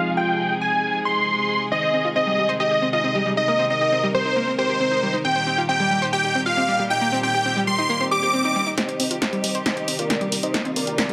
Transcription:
Already playing: C3 F3 G#3 D#4 F4 G#4 F5
0.17 G5
0.61 G#5
1.05 C6
1.72 C3 D#3 C4 D#4 D#5
1.83 C5
1.94 C4
2.05 F4
2.16 C4 D#5
2.27 G3
2.38 G3
2.49 C5
2.60 G4 D#5
2.71 G4
2.82 C4
2.93 F4 D#5
3.04 C4
3.15 G3
3.26 G3
3.37 D#4 D#5
3.48 A#3 A#4
3.59 C4
3.70 C4 D#5
3.81 G4
3.92 C4
4.03 G3
4.14 G3 C5
4.25 D#4
4.36 A#3
4.47 C4
4.58 G4 C5
4.70 G4
4.81 C4
4.92 D#4
5.03 G3
5.14 D#4
5.25 A#2 G3 C4 G4 G5
5.36 C5
5.47 C4
5.58 F4
5.69 C4 G5
5.80 G3
5.91 G3
6.02 C5
6.13 G4 G5
6.24 G4
6.35 C4
6.46 F4 F5
6.57 C4
6.68 G3
6.79 G3
6.90 D#4 G5
7.01 A#3
7.12 C4
7.23 C4 G5
7.34 G4
7.45 C4
7.56 G3
7.67 G3 C6
7.78 D#4
7.89 A#3, swell
8.01 C4
8.11 G4 D6
8.23 G4
8.34 C4
8.45 D#4
8.56 G3
8.67 D#4
8.78 C3 D#3 G3 C4 D#4 G4 C5 D#5, snare, closed hi-hat
8.89 C5, closed hi-hat
9.00 C4, open hi-hat
9.11 F4, closed hi-hat
9.22 C4 C5 D#5, snare, closed hi-hat
9.33 G3, closed hi-hat
9.44 G3, open hi-hat
9.55 C5, closed hi-hat
9.66 G4 C5 D#5, snare, closed hi-hat
9.77 G4, closed hi-hat
9.88 C4, open hi-hat
9.99 F4 A#4 D5, closed hi-hat
10.10 C4, snare, closed hi-hat
10.21 G3, closed hi-hat
10.32 G3, open hi-hat
10.43 D#4 C5 D#5, closed hi-hat
10.54 A#3 F4, snare, closed hi-hat
10.65 C4, closed hi-hat
10.76 C4 A#4 D5, open hi-hat
10.87 G4, closed hi-hat
10.98 C4, snare, closed hi-hat
11.09 G3, closed hi-hat

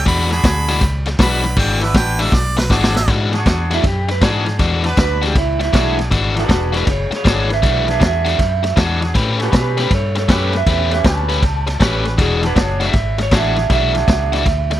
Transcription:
0.06 E2 E3 G#3 D4 F#4 B5, kick, snare, ride
0.30 D4 F#4 G#4 B5, muted overdriven electric guitar stroke, snare, ride
0.44 D2, muted overdriven electric guitar stroke, kick, snare, ride
0.68 E3 G#3 D4 F#4, snare, ride
0.81 C#2, muted overdriven electric guitar stroke, kick, snare, ride
1.06 muted overdriven electric guitar stroke, snare, ride
1.18 B1 E3 G#3 D4 F#4 B4 B5, kick, snare, ride
1.43 muted overdriven electric guitar stroke, snare, ride
1.56 G#1 E3 G#3 D4 F#4 G5, kick, snare, ride
1.80 D4 F#4 B4 E5, muted overdriven electric guitar stroke, snare, ride
1.94 A1 G5, muted overdriven electric guitar stroke, kick, snare, ride
2.19 E3 G#3 D4 F#4 E5, snare, ride
2.32 B1 D5, muted overdriven electric guitar stroke, kick, snare
2.57 B4, muted overdriven electric guitar stroke, snare
2.69 G#1 E3 G#3 D4 F#4 G#4 D5, kick, snare
2.84 snare
2.95 E5, muted overdriven electric guitar stroke, snare
3.08 G#2 E3 G#3 D4 F#4, kick, snare, ride
3.32 D4 F#4 G#4, muted overdriven electric guitar stroke, snare, ride
3.46 E2, muted overdriven electric guitar stroke, kick, snare, ride
3.71 E3 G#3 D4 E4 F#4, snare, ride
3.84 F#2 G4, muted overdriven electric guitar stroke, kick, snare, ride
4.08 B4, muted overdriven electric guitar stroke, snare, ride
4.21 G#2 E3 G#3 D4 F#4 G#4 D5, kick, snare, ride
4.46 muted overdriven electric guitar stroke, snare, ride
4.59 E2 E3 G#3 D4 F#4, kick, snare, ride
4.83 D4 F#4 B4, muted overdriven electric guitar stroke, snare, ride
4.97 D2 B4, muted overdriven electric guitar stroke, kick, snare, ride
5.22 E3 G#3 D4 F#4 G4, snare, ride
5.35 C#2 E4, muted overdriven electric guitar stroke, kick, snare, ride
5.60 E4, muted overdriven electric guitar stroke, snare, ride
5.73 B1 E3 G#3 D4 F#4 G#4, kick, snare, ride
5.98 muted overdriven electric guitar stroke, snare, ride
6.11 G#1 E3 G#3 D4 F#4, kick, snare, ride
6.35 D4 F#4 G#4, muted overdriven electric guitar stroke, snare, ride
6.39 B4
6.49 E1 F#4, muted overdriven electric guitar stroke, kick, snare, ride
6.53 B4
6.73 E3 G#3 D4 F#4, snare, ride
6.77 B4
6.86 F#1 G#4, muted overdriven electric guitar stroke, kick, snare, ride
6.91 C#5
7.11 muted overdriven electric guitar stroke, muted fingered electric bass stroke, snare, ride
7.15 G#4 C#5
7.24 G#1 E3 G#3 D4 F#4 G#4, kick, snare, ride
7.28 G#4 C#5
7.49 B4, muted overdriven electric guitar stroke, snare, ride
7.54 E5
7.62 B1 E3 G#3 D4 F#4, kick, snare, ride
7.66 B4 E5
7.86 D4 F#4 G#4, muted overdriven electric guitar stroke, snare, ride
7.91 B4 E5
8.00 E2, muted overdriven electric guitar stroke, kick, snare, ride
8.06 E5
8.25 E3 G#3 D4 F#4, snare, ride
8.38 F#2, muted overdriven electric guitar stroke, kick, snare, ride
8.63 muted overdriven electric guitar stroke, snare, ride
8.76 E2 E3 G#3 D4 F#4 G#4, kick, snare, ride
9.01 muted overdriven electric guitar stroke, snare, ride
9.15 A2 A3 C#4 G4 B4, kick, snare, ride
9.39 C#4 G4 B4, muted overdriven electric guitar stroke, snare, ride
9.43 G4 B4
9.52 B2 G4, muted overdriven electric guitar stroke, kick, snare, ride
9.57 B4
9.77 A3 C#4 G4 B4, snare, ride
9.91 G2 A4, muted overdriven electric guitar stroke, kick, snare, ride
9.95 C#5
10.15 A4, muted overdriven electric guitar stroke, snare, ride
10.20 C#5
10.28 F#2 A3 C#4 G4 A4 B4 C#5, kick, snare, ride
10.53 B4 E5, muted overdriven electric guitar stroke, snare, ride
10.66 E2 A3 C#4 G4 B4 E5, kick, snare, ride
10.90 C#4 G4 B4 E5, muted overdriven electric guitar stroke, snare, ride
11.04 D2 A5, muted overdriven electric guitar stroke, kick, snare, ride
11.29 A3 C#4 G4 B4, snare, ride
11.42 C#2, muted overdriven electric guitar stroke, kick, snare, ride
11.67 muted overdriven electric guitar stroke, snare, ride
11.79 A1 A3 C#4 G4 B4, kick, snare, ride
12.05 muted overdriven electric guitar stroke, snare, ride
12.18 E1 E3 G#3 D4 F#4 G#4, kick, snare, ride
12.42 D4 F#4 G#4, muted overdriven electric guitar stroke, snare, ride
12.46 B4
12.56 F#1 C#5, muted overdriven electric guitar stroke, kick, snare, ride
12.80 E3 G#3 D4 F#4, snare, ride
12.85 E5
12.93 G#1, muted overdriven electric guitar stroke, kick, snare, ride
13.18 muted overdriven electric guitar stroke, snare, ride
13.23 C#5
13.31 A1 E3 G#3 D4 F#4 G#4, kick, snare, ride
13.36 E5
13.56 muted overdriven electric guitar stroke, snare, ride
13.70 B1 E3 G#3 D4 F#4 E5, kick, snare, ride
13.93 D4 F#4 G#4, muted overdriven electric guitar stroke, snare, ride
14.08 C#2, muted overdriven electric guitar stroke, kick, snare, ride
14.32 E3 G#3 D4 F#4, snare, ride
14.46 D2, muted overdriven electric guitar stroke, kick, snare, ride
14.71 muted overdriven electric guitar stroke, snare, ride

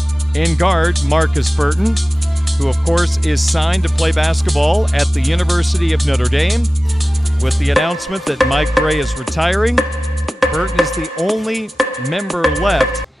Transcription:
Already playing: D2
0.09 shaker
0.20 shaker
0.34 shaker
0.45 open hi-hat, shaker
0.59 shaker
0.70 shaker
0.85 shaker
0.96 open hi-hat, shaker
1.10 shaker
1.21 shaker
1.35 shaker
1.46 open hi-hat, shaker
1.60 shaker
1.71 shaker
1.85 shaker
1.97 open hi-hat, shaker
2.11 shaker
2.22 shaker
2.36 shaker
2.47 open hi-hat, shaker
2.61 shaker
2.72 shaker
2.86 shaker
2.97 open hi-hat, shaker
3.12 shaker
3.23 shaker
3.37 shaker
3.48 open hi-hat, shaker
3.62 shaker
3.73 shaker
3.87 shaker
3.98 open hi-hat, shaker
4.12 shaker
4.24 shaker
4.38 shaker
4.49 open hi-hat, shaker
4.63 shaker
4.74 shaker
4.88 shaker
4.99 open hi-hat, shaker
5.13 shaker
5.24 shaker
5.38 shaker
5.49 open hi-hat, shaker
5.64 shaker
5.75 shaker
5.89 shaker
6.00 open hi-hat, shaker
6.14 shaker
6.25 shaker
6.39 shaker
6.50 open hi-hat, shaker
6.64 shaker
6.75 shaker
6.89 shaker
7.00 open hi-hat, shaker
7.14 shaker
7.26 shaker
7.40 shaker
7.51 open hi-hat, shaker
7.65 shaker
7.76 kick, cross-stick, shaker
7.90 shaker
8.01 shaker
8.15 shaker
8.27 kick, shaker
8.41 D2, cross-stick, shaker
8.52 A1, shaker
8.66 shaker
8.77 kick, cross-stick, shaker
8.91 shaker
9.02 A1, shaker
9.16 shaker
9.27 D2, kick, shaker
9.41 shaker
9.53 shaker
9.67 shaker
9.78 kick, cross-stick, shaker
9.92 shaker
10.03 shaker
10.17 shaker
10.28 kick, shaker
10.42 D2, cross-stick, shaker
10.53 A1, shaker
10.68 shaker
10.79 kick, cross-stick, shaker
10.93 shaker
11.04 shaker
11.18 shaker
11.29 kick, shaker
11.44 shaker
11.55 shaker
11.69 shaker
11.80 kick, cross-stick, shaker
11.94 shaker
12.05 shaker
12.19 shaker
12.30 kick, shaker
12.44 D2, cross-stick, shaker
12.55 A1, shaker
12.70 shaker
12.81 kick, cross-stick, shaker
12.95 shaker

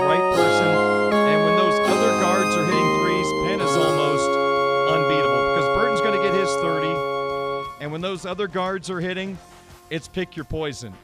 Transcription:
Already playing: F#3 C#4 F#4 A#4 A#5
0.01 D#5
0.32 G#3 C#4 F4
0.37 G#2 G#4 F5 G#5
0.75 C6
1.12 G#3 C#5 C#6
1.84 G#3 C4 F#4
1.88 G#2 G#4 C5 D#6
2.71 D#2 D#5 C6
3.59 C#3 F5 C#6
3.67 C#4
3.74 F4
3.81 G#4
3.88 F5

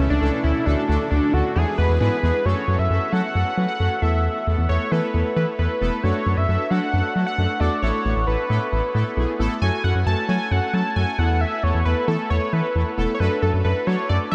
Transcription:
Already playing: B2 A3 B3 E4
0.00 A3 C#4 E4 A4
0.10 C#2 D4
0.21 C#2 A3 C#4 E4 A4
0.43 D2 A3 C#4 E4 A4
0.66 D2 D3 A3 D4 F#4 A4
0.88 D2 A3 D4 F#4 A4
1.11 D2 A3 D4 F#4 A4
1.33 D2 A3 D4 F#4 A4
1.55 E2 E3 G#3 B3 E4 G#4 B4
1.78 E2 G#3 B3 E4 G#4 B4
1.89 E2
2.00 G#2 G#3 B3 E4 G#4 B4
2.22 E2 G#3 B3 E4 G#4
2.45 F#2 A3 C#4 F#4 A4 C#5
2.67 F#2 A3 C#4 F#4 A4
2.79 F#2 E5
2.90 F#2 A3 C#4 F#4 A4
3.12 F#3 A3 C#4 F#4 A4 F#5
3.34 F#2 A3 C#4 F#4 A4
3.57 F#3 A3 C#4 F#4 B4
3.68 F#5
3.79 F#2 A3 C#4 F#4 A4
4.02 E2 A3 B3 E4 A4 E5
4.46 E2 A3 B3 E4 A4
4.58 E2
4.69 E2 A3 B3 E4 A4 C#5
4.91 E3 A3 B3 E4 A4 B4
5.14 E2 A3 B3 E4 A4
5.36 E3 A3 B3 E4 A4 B4
5.58 E2 A3 B3 E4 A4 B4
5.81 E1 A3 B3 E4 A4
6.03 F#2 A3 D4 F#4 A4 C#5
6.25 F#2 A3 D4 F#4 A4
6.37 F#2 E5
6.48 F#2 A3 D4 F#4 A4
6.70 F#3 A3 D4 F#4 A4 F#5
6.93 F#2 A3 D4 F#4 A4
7.15 F#3 A3 D4 F#4 A4
7.26 F#5
7.38 F#2 A3 D4 F#4 A4
7.60 E2 A3 D4 F#4 A4 D5
7.82 A1 A3 B3 E4 A4 C#5
8.05 A1 A3 B3 E4 A4
8.16 A1
8.27 A1 A3 B3 E4 A4 B4
8.49 A2 A3 B3 E4 A4
8.72 A1 A3 B3 E4 A4
8.94 A2 A3 B3 E4 A4
9.16 B1 A3 B3 E4 G#4
9.39 A1 A3 B3 E4 A4
9.61 F#2 A3 C#4 F#4 A4 G#5
9.84 F#2 A3 C#4 F#4 A4 F#5
9.95 F#2
10.06 F#2 A3 C#4 F#4 A4 A5
10.29 F#3 A3 C#4 F#4 A4 G#5
10.51 F#2 A3 C#4 F#4 A4 F#5
10.73 F#3 A3 C#4 F#4 A4 A5
10.96 F#2 A3 C#4 F#4 A4 G#5
11.18 E2 A3 B3 E4 A4 F#5
11.41 E5
11.63 E2 A3 B3 E4 A4 C#5
11.74 E2
11.85 E2 A3 B3 E4 A4 B4
12.08 E3 A3 B3 E4 A4
12.30 E2 A3 B3 E4 A4 C#5
12.52 E3 A3 B3 E4 A4 B4
12.75 E2 A3 B3 E4 A4
12.97 E1 A3 B3 E4 A4
13.14 C#5
13.20 F#2 A3 D4 F#4 A4 B4
13.42 F#2 A3 D4 F#4 A4
13.53 F#2
13.64 F#2 A3 D4 F#4 A4 B4
13.87 F#3 A3 D4 F#4 A4 C#5
14.09 F#2 A3 D4 F#4 A4 D5

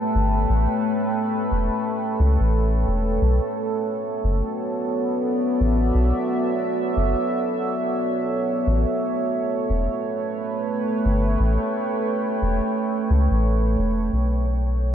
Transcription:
Already playing: A3 A4 B4 C#5 G5
0.15 G1
0.49 A1
1.51 E1
2.20 C#2
2.40 A1
2.88 E1
3.22 B1 B3
3.48 F#4
4.23 F#1 D5
4.51 E5
5.61 A1
5.94 B1
6.97 F#1
8.67 A1 A3
8.90 B4
9.70 E1
10.22 G5
11.05 G1
11.40 A1
12.42 E1
13.10 C#2
13.31 A1
13.78 E1
14.12 B1 B3
14.43 F#4
14.50 D5

